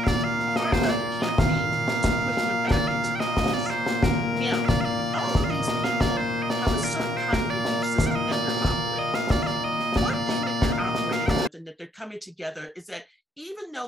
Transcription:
0.00 11.47 A#2 medium
0.00 11.47 A#3 medium
0.04 0.24 D5 medium
0.04 0.08 F5 medium
0.04 concert bass drum soft
0.04 snare medium
0.24 0.56 F5 medium
0.40 snare soft
0.56 0.73 D#5 loud
0.56 snare medium
0.72 0.90 C5 medium
0.72 concert bass drum medium
0.72 snare medium
0.90 1.22 D5 medium
1.22 1.39 D#5 medium
1.22 snare medium
1.38 2.67 F5 loud
1.38 concert bass drum medium
1.38 snare loud
1.72 snare soft
1.88 snare medium
2.04 concert bass drum medium
2.04 snare medium
2.37 snare medium
2.67 2.71 G5 loud
2.67 concert bass drum medium
2.67 snare medium
2.71 2.88 D5 loud
2.88 3.15 F5 medium
3.04 snare soft
3.15 3.20 G5 medium
3.20 3.53 D#5 medium
3.20 snare medium
3.37 concert bass drum soft
3.37 snare medium
3.53 3.66 D5 medium
3.66 3.70 F5 medium
3.66 snare soft
3.70 4.03 C5 medium
3.86 snare medium
4.03 4.65 A#4 medium
4.03 concert bass drum medium
4.03 snare medium
4.36 snare soft
4.52 snare medium
4.65 4.81 D5 medium
4.65 4.69 F5 medium
4.65 concert bass drum soft
4.65 snare medium
4.81 4.85 F5 medium
4.85 5.14 D5 medium
5.14 5.18 F5 medium
5.18 5.44 D5 medium
5.35 concert bass drum medium
5.35 snare medium
5.44 5.50 F5 medium
5.50 5.84 D#5 medium
5.68 snare medium
5.84 6.01 F5 loud
5.84 snare medium
6.01 6.17 D5 loud
6.01 concert bass drum medium
6.01 snare medium
6.17 6.42 C5 medium
6.42 6.50 D#5 medium
6.50 6.84 D5 medium
6.50 snare medium
6.67 concert bass drum medium
6.67 snare medium
6.83 7.17 A#4 medium
6.83 snare soft
7.00 snare medium
7.17 7.33 C5 loud
7.17 snare soft
7.33 7.50 A#4 medium
7.33 concert bass drum soft
7.33 snare medium
7.50 7.83 D5 medium
7.65 snare medium
7.83 8.07 F5 loud
7.98 concert bass drum medium
7.98 snare medium
8.07 8.11 G5 medium
8.11 8.15 F5 medium
8.15 8.32 D#5 loud
8.32 8.98 D5 loud
8.32 snare medium
8.48 snare medium
8.64 concert bass drum soft
8.64 snare medium
8.98 9.15 D#5 medium
9.14 9.31 F5 loud
9.14 snare medium
9.30 9.43 D5 loud
9.30 concert bass drum medium
9.30 snare medium
9.43 9.47 F5 medium
9.47 9.64 D5 medium
9.47 snare soft
9.64 9.97 D#5 medium
9.80 snare soft
9.96 10.10 D5 loud
9.96 concert bass drum soft
9.96 snare medium
10.10 10.43 D5 medium
10.10 10.13 F5 medium
10.29 snare medium
10.43 10.72 D5 medium
10.43 10.47 F5 medium
10.62 concert bass drum medium
10.62 snare medium
10.72 10.79 F5 medium
10.79 11.13 D#5 medium
10.95 snare medium
11.11 11.26 F5 loud
11.11 snare medium
11.26 11.46 D5 medium
11.26 11.30 G5 medium
11.26 concert bass drum soft
11.26 snare medium

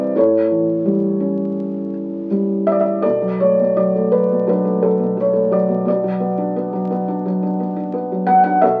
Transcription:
0.00 0.11 C2 medium
0.00 0.17 C3 medium
0.00 0.18 E3 medium
0.00 0.13 B4 medium
0.00 0.18 C5 medium
0.00 0.18 D5 medium
0.00 0.18 E5 medium
0.16 3.00 A2 medium
0.16 2.28 A4 medium
0.16 2.27 C#5 medium
0.51 1.90 E3 soft
0.85 2.27 G3 medium
1.20 2.64 C#4 medium
2.31 3.02 G3 soft
2.67 2.75 E5 medium
2.72 2.81 D5 medium
2.81 3.04 E5 medium
3.02 3.58 B2 medium
3.02 4.44 A4 medium
3.02 3.41 D5 medium
3.22 3.75 F#3 soft
3.40 3.94 A3 soft
3.40 3.78 C#5 medium
3.60 4.29 B2 soft
3.77 4.12 F#3 soft
3.77 4.14 D5 medium
3.96 4.63 A3 soft
4.12 4.46 F#3 soft
4.12 4.48 B4 medium
4.31 4.98 B2 soft
4.47 4.82 F#3 medium
4.47 5.84 D4 soft
4.47 4.85 B4 medium
4.65 5.32 A3 soft
4.83 5.15 F#3 soft
4.83 5.19 A4 medium
4.99 5.67 B2 soft
5.17 5.50 F#3 soft
5.17 5.55 C#5 medium
5.33 5.85 A3 soft
5.51 5.86 F#3 soft
5.51 5.87 D5 medium
5.69 5.84 B2 soft
5.85 8.57 B2 medium
5.85 7.22 F#4 medium
5.85 6.88 D5 medium
6.04 6.71 F#3 soft
6.20 6.55 B3 soft
6.38 7.07 D4 soft
6.56 6.89 B3 medium
6.73 7.24 F#3 medium
6.91 7.58 B3 medium
7.08 7.41 D4 medium
7.25 8.10 F#3 medium
7.42 7.75 D4 soft
7.60 7.92 B3 soft
7.76 8.44 D4 medium
7.93 8.27 B3 medium
8.12 8.62 F#3 soft
8.27 8.62 B3 soft
8.27 8.42 F#5 medium
8.44 8.62 D4 medium
8.44 8.62 F#5 loud
8.62 8.80 B2 medium
8.62 8.80 A4 medium
8.62 8.80 E5 medium

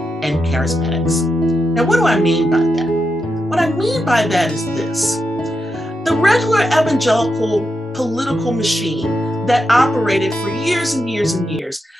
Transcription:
0.00 0.29 A2 medium
0.00 1.05 E3 medium
0.00 0.29 C#4 medium
0.00 1.41 E4 medium
0.00 0.32 F#4 medium
0.32 3.22 E2 medium
0.69 1.77 B3 medium
1.05 3.93 E3 medium
1.42 2.51 E4 medium
1.79 3.18 B3 medium
2.14 2.86 G#4 medium
2.51 4.30 E4 medium
2.88 3.19 G#4 medium
3.23 6.08 A2 medium
3.60 4.29 C#4 medium
3.94 8.29 E3 medium
4.31 4.49 C#4 medium
4.49 5.38 E4 medium
4.67 6.08 C#4 medium
5.03 5.74 A4 medium
5.39 6.07 E4 medium
5.74 6.11 F#4 medium
6.09 8.97 A2 medium
6.09 6.84 C#4 medium
6.09 6.85 E4 medium
6.09 6.86 A4 medium
6.84 7.57 C#4 medium
6.84 7.20 E4 medium
6.84 9.04 A4 medium
7.21 8.98 E4 medium
7.57 8.98 C#4 medium
8.30 11.21 E3 medium
9.02 11.59 A2 medium
9.02 9.76 C#4 medium
9.02 9.76 E4 medium
9.02 9.76 A4 medium
9.78 10.11 C#4 medium
9.78 10.12 E4 medium
9.78 11.59 A4 medium
10.12 10.32 C#4 soft
10.32 11.59 E4 soft
10.51 11.59 C#4 medium
11.23 11.59 E3 medium

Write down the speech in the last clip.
and charismatics. Now, what do I mean by that? What I mean by that is this the regular evangelical political machine that operated for years and years and years,